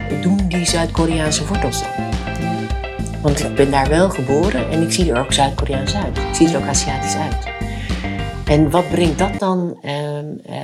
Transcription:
Already playing: clean electric guitar D5 F5
0.10 fingered electric bass G2, clean electric guitar A#4 D5 F5, open hi-hat, muted conga, low conga
0.25 muted clean electric guitar stroke
0.39 muted clean electric guitar stroke, kick, closed hi-hat, muted conga
0.54 clean electric guitar A#4 D5 F5
0.68 fingered electric bass G1, clean electric guitar A#4 D5 F5, open hi-hat, high conga
0.82 muted clean electric guitar stroke
0.96 muted clean electric guitar stroke, kick, snare, clap, closed hi-hat, muted conga
1.11 fingered electric bass A#1, clean electric guitar A#4 D5 F5
1.25 fingered electric bass A1, clean electric guitar G4 C5 E5, open hi-hat, muted conga, low conga
1.40 fingered electric bass G1, muted clean electric guitar stroke
1.54 fingered electric bass A1, clean electric guitar G4 C5 E5, violin section G4 G5, kick, closed hi-hat, muted conga, low conga
1.69 muted clean electric guitar stroke
1.83 clean electric guitar G4 C5 E5, open hi-hat
1.98 fingered electric bass A2, violin section F4 F5, clean electric guitar G4 C5 E5, high conga
2.12 violin section G4 G5, muted clean electric guitar stroke, kick, snare, clap, closed hi-hat
2.27 fingered electric bass A1, clean electric guitar G4 C5 E5, high conga
2.40 fingered electric bass A2, clean electric guitar G4 C5 E5, open hi-hat, low conga
2.55 muted clean electric guitar stroke, snare
2.70 muted clean electric guitar stroke, kick, closed hi-hat, muted conga
2.84 clean electric guitar G4 C5 E5
2.99 fingered electric bass A1, muted clean electric guitar stroke, open hi-hat, muted conga, high conga
3.14 muted clean electric guitar stroke
3.28 muted clean electric guitar stroke, kick, snare, clap, closed hi-hat, muted conga
3.42 fingered electric bass A2, clean electric guitar G4 C5 E5
3.56 fingered electric bass F1, clean electric guitar G4 C5 E5, open hi-hat, muted conga, low conga
3.71 fingered electric bass G1, muted clean electric guitar stroke
3.85 fingered electric bass A1, clean electric guitar G4 C5 E5, kick, closed hi-hat, muted conga, low conga
4.00 muted clean electric guitar stroke, high conga
4.14 clean electric guitar G4 C5 E5, open hi-hat, muted conga
4.29 fingered electric bass A2, clean electric guitar G4 C5 E5, high conga
4.43 muted clean electric guitar stroke, kick, snare, clap, closed hi-hat
4.58 fingered electric bass A1, clean electric guitar G4 C5 E5, high conga
4.72 fingered electric bass A2, clean electric guitar G4 C5 E5, open hi-hat, muted conga, low conga
4.87 muted clean electric guitar stroke, snare
5.01 muted clean electric guitar stroke, kick, closed hi-hat, muted conga
5.16 clean electric guitar G4 C5 E5
5.30 fingered electric bass A1, clean electric guitar G4 C5 E5, open hi-hat, muted conga, high conga
5.45 muted clean electric guitar stroke
5.59 muted clean electric guitar stroke, kick, high tom, muted conga
5.73 fingered electric bass G2, clean electric guitar G4 C5 E5
5.87 fingered electric bass G1, clean electric guitar G4 C5 E5, mid tom, low conga
6.01 fingered electric bass F1, muted clean electric guitar stroke, floor tom
6.16 fingered electric bass G1, violin section G4 G5, clean electric guitar G4 A#4 F5, kick, closed hi-hat, muted conga, low conga
6.31 muted clean electric guitar stroke
6.45 clean electric guitar G4 A#4 F5, open hi-hat
6.59 fingered electric bass G2, violin section F4 F5, clean electric guitar G4 A#4 F5, high conga
6.74 violin section G4 G5, muted clean electric guitar stroke, kick, snare, clap, closed hi-hat
6.88 fingered electric bass G1, clean electric guitar G4 A#4 F5, high conga
7.02 fingered electric bass G2, clean electric guitar G4 A#4 F5, open hi-hat, muted conga, low conga
7.17 muted clean electric guitar stroke
7.32 muted clean electric guitar stroke, kick, closed hi-hat, muted conga
7.47 clean electric guitar G4 A#4 F5
7.61 fingered electric bass G1, clean electric guitar G4 A#4 F5, open hi-hat, high conga
7.75 muted clean electric guitar stroke
7.89 muted clean electric guitar stroke, kick, snare, clap, closed hi-hat, muted conga
8.04 fingered electric bass G2, clean electric guitar G4 A#4 F5
8.19 fingered electric bass G1, clean electric guitar G4 A#4 F5, open hi-hat, muted conga, low conga
8.33 fingered electric bass F1, muted clean electric guitar stroke
8.47 fingered electric bass G1, clean electric guitar G4 A#4 F5, kick, closed hi-hat, low conga
8.61 muted clean electric guitar stroke
8.74 clean electric guitar G4 A#4 F5, open hi-hat, muted conga
8.89 fingered electric bass G2, clean electric guitar G4 A#4 F5, high conga
9.05 muted clean electric guitar stroke, kick, snare, clap, closed hi-hat
9.19 fingered electric bass G1, clean electric guitar G4 A#4 F5, high conga
9.33 fingered electric bass G2, clean electric guitar G4 A#4 F5, open hi-hat, muted conga, low conga

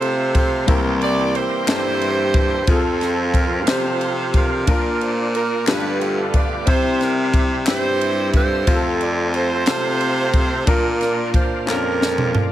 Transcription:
Already playing: baritone saxophone C3, tonewheel organ A3 C4 F4, grand piano C4 F4 A4, saxophone section F4 A4 C5
0.02 ride
0.35 saxophone section C5, kick, ride
0.66 baritone saxophone C2, grand piano C3 G3 A#3 C4 E4 A#4, tonewheel organ E3 G3 A#3 C4 G4, kick, ride
1.02 saxophone section D5, ride
1.35 saxophone section E4 G4 C5, ride
1.67 baritone saxophone G2, grand piano G3 A#3 C4 E4 A4, snare, clap, ride
2.02 ride
2.34 kick, ride
2.67 baritone saxophone F2, tonewheel organ F3 C4 F4, grand piano C4 F4 G#4, saxophone section C4 F4 A4, kick, ride
2.76 grand piano A4
3.01 snare, ride
3.34 saxophone section A#4, kick, ride
3.67 baritone saxophone C3, grand piano C4 F4 G4, saxophone section F4 A4 C5, snare, clap, ride
4.01 ride
4.34 saxophone section D4 F4 A#4, kick, ride
4.67 baritone saxophone A#2, grand piano A#2 D4 F4 A#4, tonewheel organ A#3 D4 F4, kick, ride
5.01 saxophone section C5, ride
5.35 saxophone section A#4, ride
5.67 baritone saxophone G2, grand piano G2 A3 D4 F4 G4 B4, tonewheel organ D3 G3 A3 B3 F4, saxophone section D4 F4 B4, snare, clap, ride
6.01 saxophone section A4, ride
6.34 saxophone section D5, kick, ride
6.66 grand piano C3 C4 E4 G4, baritone saxophone C3, tonewheel organ G3 C4 E5, saxophone section C5, kick, ride
6.70 saxophone section E4 G4
7.01 saxophone section A#4, snare, ride
7.34 kick, ride
7.66 baritone saxophone G2, grand piano C4 E4 G4, saxophone section E4 G4 C5, snare, clap, ride
8.01 ride
8.34 saxophone section F4 A4 C5, kick, ride
8.66 baritone saxophone F2, tonewheel organ A3 C4 F4, grand piano C4 F4 G4, kick, ride
8.75 grand piano A4
9.01 saxophone section D5, ride
9.34 saxophone section F4 A4 C5, ride
9.66 baritone saxophone C3, grand piano C4 F4 A4, snare, clap, ride
10.01 ride
10.33 kick, ride
10.66 baritone saxophone A#2, grand piano A#2 D4 F4 A#4, tonewheel organ A#3 C4 F4, saxophone section D4 F4 A#4, kick, ride
10.74 tonewheel organ D4
11.01 snare, ride
11.34 saxophone section C5, kick, ride
11.66 baritone saxophone F2, grand piano C#4 F4 A#4, snare, clap
11.70 saxophone section D4 F4 A#4, grand piano D4
12.02 snare
12.18 mid tom
12.35 floor tom

